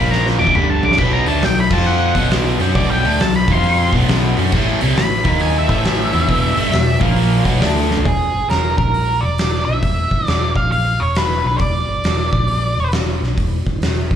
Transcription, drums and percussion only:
0.12 snare medium
0.27 snare medium
0.47 kick medium
0.55 mid tom loud
0.83 floor tom loud
0.92 snare loud
0.98 kick loud
0.98 crash loud
1.26 open hi-hat medium
1.42 snare loud
1.42 open hi-hat medium
1.70 kick loud
1.70 crash loud
2.15 kick medium
2.15 snare soft
2.15 open hi-hat medium
2.30 snare loud
2.30 open hi-hat medium
2.47 snare soft
2.60 open hi-hat medium
2.75 kick loud
2.75 open hi-hat medium
3.05 open hi-hat medium
3.20 snare loud
3.20 open hi-hat medium
3.48 kick loud
3.48 open hi-hat medium
3.64 open hi-hat loud
3.93 kick medium
3.93 snare soft
3.93 open hi-hat medium
4.08 snare loud
4.08 open hi-hat medium
4.37 open hi-hat medium
4.52 kick loud
4.52 crash loud
4.81 open hi-hat medium
4.96 snare loud
4.96 open hi-hat medium
5.24 kick loud
5.24 open hi-hat medium
5.40 open hi-hat loud
5.69 kick medium
5.69 snare soft
5.69 open hi-hat medium
5.84 snare loud
5.84 open hi-hat loud
6.00 snare soft
6.13 open hi-hat medium
6.28 kick loud
6.28 open hi-hat medium
6.57 open hi-hat medium
6.72 snare loud
6.72 open hi-hat medium
7.00 kick loud
7.00 open hi-hat medium
7.16 open hi-hat loud
7.45 kick loud
7.45 snare soft
7.45 open hi-hat medium
7.61 snare loud
7.61 open hi-hat loud
7.77 snare soft
7.91 snare medium
7.97 floor tom loud
8.05 kick loud
8.05 open hi-hat medium
8.50 snare loud
8.50 open hi-hat soft
8.78 kick loud
8.94 open hi-hat medium
9.38 snare loud
9.38 open hi-hat medium
9.55 snare soft
9.83 kick loud
9.83 open hi-hat medium
10.11 kick medium
10.27 snare loud
10.27 open hi-hat medium
10.56 kick loud
10.72 open hi-hat medium
11.15 snare loud
11.15 open hi-hat medium
11.59 kick loud
11.59 open hi-hat medium
12.04 snare loud
12.04 open hi-hat medium
12.33 kick loud
12.48 open hi-hat medium
12.92 snare loud
12.92 open hi-hat medium
13.23 snare soft
13.38 kick loud
13.38 open hi-hat medium
13.66 kick medium
13.82 snare loud
13.82 open hi-hat medium
14.11 kick loud

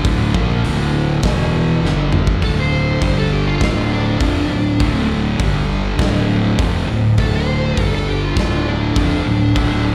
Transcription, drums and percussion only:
0.05 kick loud
0.05 open hi-hat medium
0.34 kick loud
0.64 open hi-hat medium
1.23 kick loud
1.23 snare loud
1.23 open hi-hat medium
1.85 snare medium
2.12 mid tom medium
2.27 kick loud
2.42 kick loud
2.42 open hi-hat medium
3.02 kick loud
3.02 open hi-hat medium
3.61 kick loud
3.61 snare loud
3.61 open hi-hat medium
4.20 kick loud
4.20 open hi-hat medium
4.80 kick loud
4.80 open hi-hat medium
5.39 kick loud
5.39 open hi-hat medium
5.99 kick loud
5.99 snare loud
5.99 open hi-hat medium
6.59 kick loud
6.59 open hi-hat medium
7.18 kick loud
7.18 open hi-hat medium
7.77 kick loud
7.77 open hi-hat medium
8.37 kick loud
8.37 snare loud
8.37 open hi-hat medium
8.96 kick loud
8.96 open hi-hat medium
9.56 kick loud
9.56 open hi-hat medium

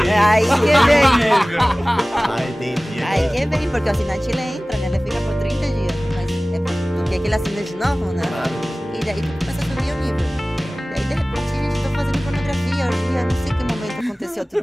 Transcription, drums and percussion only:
0.05 open hi-hat medium
0.44 open hi-hat medium
0.82 kick medium
0.82 open hi-hat medium
1.04 kick medium
1.21 snare loud
1.21 open hi-hat medium
1.42 closed hi-hat soft
1.60 kick medium
1.60 open hi-hat medium
1.99 open hi-hat medium
2.20 closed hi-hat soft
2.38 snare medium
2.38 open hi-hat medium
2.76 snare loud
2.76 open hi-hat medium
2.98 snare soft
3.16 kick medium
3.16 open hi-hat medium
3.37 closed hi-hat soft
3.55 kick loud
3.55 open hi-hat medium
3.94 kick medium
3.94 open hi-hat medium
4.33 snare loud
4.33 open hi-hat medium
4.72 open hi-hat medium
4.93 kick loud
5.11 open hi-hat medium
5.50 open hi-hat medium
5.89 snare loud
5.89 open hi-hat medium
6.11 snare soft
6.28 open hi-hat medium
6.67 open hi-hat medium
7.06 kick medium
7.06 open hi-hat medium
7.27 kick medium
7.45 snare loud
7.45 open hi-hat medium
7.66 closed hi-hat soft
7.84 kick medium
7.84 open hi-hat medium
8.23 snare loud
8.23 open hi-hat medium
8.45 snare loud
8.45 open hi-hat medium
8.63 snare soft
8.63 open hi-hat medium
9.01 snare loud
9.01 open hi-hat medium
9.23 snare soft
9.41 snare loud
9.41 open hi-hat medium
9.61 snare loud
9.61 open hi-hat medium
9.79 kick loud
9.79 open hi-hat medium
10.18 kick medium
10.18 open hi-hat medium
10.58 snare loud
10.58 open hi-hat medium
10.97 open hi-hat medium
11.17 kick loud
11.36 open hi-hat medium
11.75 open hi-hat medium
12.14 snare loud
12.14 open hi-hat medium
12.35 snare soft
12.53 open hi-hat medium
12.92 open hi-hat medium
13.30 kick medium
13.30 open hi-hat medium
13.51 kick loud
13.69 snare loud
13.69 open hi-hat medium
13.90 closed hi-hat soft

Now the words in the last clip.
É aí que vem. Ah, entendi. Aí que vem, porque o assinante ele entra, né? Ele fica por 30 dias. Mas é Tu quer que ele assine de novo, né? Claro. Sim. E daí tu começa a subir o nível. É. Daí, de repente, a gente tá fazendo pornografia, orgia, não sei que momento aconteceu tudo